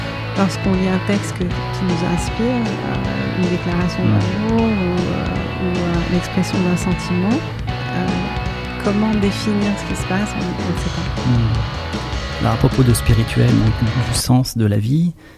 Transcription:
Already playing: picked electric bass A1, distorted electric guitar A2 E3 A3, lead electric guitar C#5
0.00 lead electric guitar C#4
0.17 picked electric bass A1
0.23 lead electric guitar B3 B4
0.34 picked electric bass A1, distorted electric guitar A2 E3 A3, lead electric guitar C#4 C#5, snare, crash
0.55 picked electric bass A1, lead electric guitar E4 E5
0.64 kick
0.74 picked electric bass A1, kick, crash
0.92 picked electric bass A1, distorted electric guitar A2 E3 A3
1.12 picked electric bass A1, snare, crash
1.33 picked electric bass A1
1.42 kick
1.49 picked electric bass B1, distorted electric guitar B2 F#3 B3, kick, crash
1.54 distorted electric guitar B3
1.71 picked electric bass B1
1.89 picked electric bass B1, lead electric guitar G#4 G#5, snare, crash
2.07 picked electric bass B1, distorted electric guitar F#3 B3
2.11 distorted electric guitar B2
2.18 kick
2.27 picked electric bass B1, lead electric guitar F#4 F#5, kick, crash
2.47 picked electric bass B1
2.65 picked electric bass B1, distorted electric guitar B2 F#3 B3, snare, crash
2.86 picked electric bass B1
2.95 kick
3.04 picked electric bass A1, distorted electric guitar A2 E3 A3, lead electric guitar E4 E5, kick, crash
3.08 distorted electric guitar A3
3.25 picked electric bass A1
3.34 lead electric guitar E4 E5
3.42 picked electric bass A1, snare, crash
3.60 picked electric bass A1, distorted electric guitar A2 E3 A3
3.71 lead electric guitar C#4 C#5, kick
3.81 picked electric bass A1, lead electric guitar E4 E5, kick, crash
4.01 picked electric bass A1
4.11 lead electric guitar D#4 D#5
4.19 picked electric bass A1, distorted electric guitar A2 E3 A3, lead electric guitar C#4 C#5, snare, crash
4.40 picked electric bass A1
4.49 kick
4.58 picked electric bass E1, distorted electric guitar E2 B2 E3, lead electric guitar G#4 G#5, kick, crash
4.62 distorted electric guitar E3
4.77 picked electric bass E1, lead electric guitar G#4 G#5
4.96 picked electric bass E1, lead electric guitar F#4 F#5, snare, crash
5.16 picked electric bass E1, distorted electric guitar E2 B2 E3
5.26 kick
5.35 picked electric bass E1, lead electric guitar E4 E5, kick, crash
5.56 picked electric bass E1
5.74 picked electric bass E1, distorted electric guitar E2 B2 E3, snare, crash
5.93 picked electric bass A1, distorted electric guitar A2 E3 A3, kick, crash
5.97 distorted electric guitar A3
6.14 picked electric bass A1, lead electric guitar F#4 F#5, crash
6.33 picked electric bass A1, lead electric guitar G#4 G#5
6.51 picked electric bass A1, distorted electric guitar A2 E3, lead electric guitar A4 A5, snare, crash
6.55 distorted electric guitar A3
6.71 picked electric bass A1
6.82 kick
6.91 picked electric bass A1, kick, crash
7.10 picked electric bass A1, distorted electric guitar A2 E3 A3
7.29 picked electric bass A1, snare, crash
7.50 picked electric bass A1
7.59 kick
7.68 picked electric bass B1, distorted electric guitar B2 F#3, lead electric guitar F#4 F#5, kick, crash
7.72 distorted electric guitar B3
7.89 picked electric bass B1
7.98 lead electric guitar F#4 F#5
8.07 picked electric bass B1, lead electric guitar G#4 G#5, snare, crash
8.27 picked electric bass B1, distorted electric guitar B2 F#3 B3
8.36 lead electric guitar F#4 F#5, kick
8.45 picked electric bass B1, lead electric guitar F#4 F#5, kick, crash
8.65 picked electric bass B1
8.84 picked electric bass B1, distorted electric guitar B2 F#3 B3, snare, crash
9.03 picked electric bass B1, lead electric guitar D#4 D#5
9.13 kick
9.21 picked electric bass A1, distorted electric guitar A2 E3 A3, lead electric guitar C#4 C#5, kick, crash
9.26 distorted electric guitar A3
9.41 picked electric bass A1
9.61 picked electric bass A1, lead electric guitar E4 E5, snare, crash
9.80 picked electric bass A1, distorted electric guitar A2 E3 A3, lead electric guitar D#4 D#5
9.90 kick
9.98 picked electric bass B1, distorted electric guitar B2 F#3 B3, kick, crash
10.03 distorted electric guitar B3
10.19 picked electric bass B1
10.38 picked electric bass B1, snare
10.56 picked electric bass F#2, distorted electric guitar B2 F#3 B3, snare
10.77 picked electric bass E1, distorted electric guitar E2 B2 E3, kick, crash
10.96 picked electric bass E1, distorted electric guitar E2 B2 E3, crash
11.06 kick
11.16 picked electric bass E1, distorted electric guitar E2 B2 E3, snare, crash
11.35 picked electric bass E1, distorted electric guitar E2 B2 E3, kick, crash
11.55 picked electric bass B1, distorted electric guitar E2 B2 E3, kick, crash
11.74 picked electric bass E1, distorted electric guitar E2 B2 E3, crash
11.93 picked electric bass B1, distorted electric guitar E2 B2 E3, snare, crash
12.13 picked electric bass C#2, distorted electric guitar C#3 G#3 C#4, kick, crash
12.31 picked electric bass C#2, distorted electric guitar C#3 G#3 C#4, crash
12.51 picked electric bass C#2, distorted electric guitar C#3 G#3 C#4, crash
12.61 kick
12.70 picked electric bass C#2, distorted electric guitar C#3 G#3 C#4, snare, crash
12.89 picked electric bass C#2, distorted electric guitar C#3 G#3 C#4, kick, crash
13.08 picked electric bass G#2, distorted electric guitar C#3 G#3 C#4, kick, crash
13.28 picked electric bass C#2, distorted electric guitar C#3 G#3 C#4, crash
13.48 picked electric bass G#2, distorted electric guitar C#3 G#3 C#4, snare, crash
13.67 picked electric bass E1, distorted electric guitar E2 B2 E3, kick, crash
13.85 picked electric bass E1, distorted electric guitar E2 B2 E3, crash
14.04 picked electric bass E1, distorted electric guitar E2 B2 E3, crash
14.15 kick

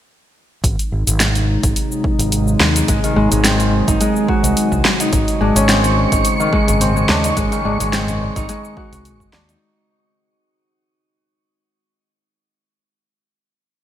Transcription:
0.64 fretless electric bass G#1, ambient pad C3 F#3 G#3 D#4, kick, open hi-hat, cabasa
0.79 open hi-hat, cabasa
0.92 fretless electric bass G#1
1.07 fretless electric bass G#1, open hi-hat, cabasa
1.20 snare, open hi-hat, cabasa
1.35 open hi-hat, cabasa
1.63 fretless electric bass G#1, kick, open hi-hat, cabasa
1.76 open hi-hat, cabasa
1.92 cabasa
2.04 kick
2.19 fretless electric bass G#1, open hi-hat, cabasa
2.32 open hi-hat, cabasa
2.48 cabasa
2.60 fretless electric bass D#2, snare
2.76 open hi-hat, cabasa
2.88 fretless electric bass G#1, harp G#3, kick, open hi-hat, cabasa
3.04 harp D#3, open hi-hat, cabasa
3.16 fretless electric bass G#1, harp G#3
3.31 fretless electric bass G#1, harp G#3, open hi-hat, cabasa
3.44 harp C4, snare, open hi-hat, cabasa
3.60 open hi-hat, cabasa
3.88 fretless electric bass G#1, harp D#4, kick, open hi-hat, cabasa
4.01 harp G#3, open hi-hat, cabasa
4.16 cabasa
4.28 harp F#4, kick
4.44 fretless electric bass C2, open hi-hat, cabasa
4.57 open hi-hat, cabasa
4.72 fretless electric bass C2, kick, cabasa
4.85 snare
5.00 harp D#4, open hi-hat, cabasa
5.13 fretless electric bass G#1, ambient pad C#3, synth texture C#6, kick, open hi-hat, cabasa
5.28 open hi-hat, tabla tin, cabasa
5.41 fretless electric bass G#1, harp G#3, tabla na
5.55 fretless electric bass G#1, harp C#4, open hi-hat, cabasa
5.69 harp C4, snare, open hi-hat, cabasa
5.84 open hi-hat, cabasa
5.97 tabla tin
6.12 fretless electric bass G#1, harp D#4, kick, open hi-hat, cabasa
6.25 open hi-hat, cabasa
6.40 harp D#3, cabasa
6.53 harp G#3, kick
6.68 fretless electric bass G#1, open hi-hat, tabla ge, cabasa
6.80 harp C4, open hi-hat, cabasa
6.96 harp G#3, cabasa
7.09 fretless electric bass D#2, harp C#4, snare, tabla na
7.24 harp D#4, open hi-hat, tabla tin, cabasa
7.36 fretless electric bass G#1, harp G#3, kick, open hi-hat, tabla na, cabasa
7.52 harp D#3, open hi-hat, cabasa
7.65 fretless electric bass G#1, harp G#3, tabla na
7.80 fretless electric bass G#1, harp G#3, open hi-hat, cabasa
7.93 harp C4, snare, open hi-hat, cabasa
8.08 open hi-hat, tabla ge, cabasa
8.21 tabla tin
8.36 fretless electric bass G#1, harp D#4, kick, open hi-hat, cabasa
8.49 harp G#3, open hi-hat, cabasa
8.65 cabasa
8.77 harp F#4, kick
8.93 fretless electric bass C2, open hi-hat, cabasa
9.05 open hi-hat, cabasa
9.20 fretless electric bass F#1, kick, cabasa
9.33 fretless electric bass D#2, snare, tabla na
9.48 harp D#4, open hi-hat, tabla tin, cabasa

